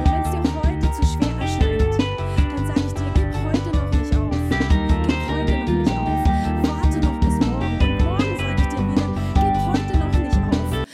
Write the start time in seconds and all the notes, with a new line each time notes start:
0.05 D#2 D#4 G4, kick, closed hi-hat
0.25 D#2 F4 A4, closed hi-hat
0.45 G4 A#4, snare, closed hi-hat
0.63 D2 D#4 G4, kick, closed hi-hat
0.83 G4 A#4, kick, closed hi-hat
1.02 D#2, kick, closed hi-hat
1.22 A#1 D#4 A4, snare, closed hi-hat
1.41 F1 D#4 G4, open hi-hat
1.61 G1 D4 G4 A4, kick, closed hi-hat
1.79 G1 F#4 A4, kick, closed hi-hat
1.99 G4 B4, snare, closed hi-hat
2.18 F#1 E4 G4, closed hi-hat
2.37 D4 G4 B4, kick, closed hi-hat
2.57 G1, closed hi-hat
2.76 F#1, snare, closed hi-hat
2.96 F#1 E4 G4, open hi-hat
3.15 G1 D4 G4, kick, closed hi-hat
3.34 G1 F#4 A4, closed hi-hat
3.54 G4 B4, snare, closed hi-hat
3.73 F#1 B4 D5, kick, closed hi-hat
3.92 D4 A4, kick, closed hi-hat
4.12 G1, kick, closed hi-hat
4.31 E1 D4 G4, snare
4.51 C2 E4 G4, snare
4.60 snare
4.70 D#2 D#3 G3 A#3 D#4 G4 A#4, kick, closed hi-hat
4.89 D#2 F4 A4, kick, closed hi-hat
4.99 G3 A#3 D#4
5.09 G4 A#4 C5, snare, closed hi-hat
5.28 D2 D#4 G4 A#4, closed hi-hat
5.38 G3 A#3 D#4
5.47 G4 A#4, kick, closed hi-hat
5.67 D#2 D#3 G3 A#3 D#4 F4, closed hi-hat
5.87 A#1 G4, snare, closed hi-hat
5.96 G3 A#3 D#4
6.06 D2 D#4 G4, open hi-hat
6.25 D#2 D#3 G3 A#3 D#4 G4, kick, closed hi-hat
6.44 D#2 F4 A4, closed hi-hat
6.54 G3 A#3 D#4
6.64 G4 A#4, snare, closed hi-hat
6.83 D2 D#4 G4, kick, closed hi-hat
6.92 G3 A#3 D#4
7.02 G4 A#4, kick, closed hi-hat
7.21 D#2 D#3 G3 A#3 D#4, kick, closed hi-hat
7.41 A#1 D#4 A4, snare, closed hi-hat
7.50 G3 A#3 D#4
7.61 F1 D#4 G4, open hi-hat
7.79 G1 D3 G3 B3 D4 G4 B4, kick, closed hi-hat
7.99 G1 F#4 A4, kick, closed hi-hat
8.09 G3 B3 D4
8.19 G4 B4 C5, snare, closed hi-hat
8.38 F#1 E4 G4 B4, closed hi-hat
8.48 G3 B3 D4
8.57 G4 B4, kick, closed hi-hat
8.76 G1 D3 G3 B3 D4 F#4, closed hi-hat
8.96 F#1 G4, snare, closed hi-hat
9.06 G3 B3 D4
9.16 F#1 E4 G4, open hi-hat
9.35 G1 D3 G3 B3 D4 G4, kick, closed hi-hat
9.54 G1 G4 B4, closed hi-hat
9.64 G3 B3 D4
9.74 D4 A4, snare, closed hi-hat
9.93 F#1 E4 G4, kick, closed hi-hat
10.03 G3 B3 D4
10.13 D4 A4, kick, closed hi-hat
10.32 G1 D3 G3 B3 D4, kick, closed hi-hat
10.52 E1 G4 B4, snare, closed hi-hat
10.61 G3 B3 D4
10.71 C2 E4 G4 A4, open hi-hat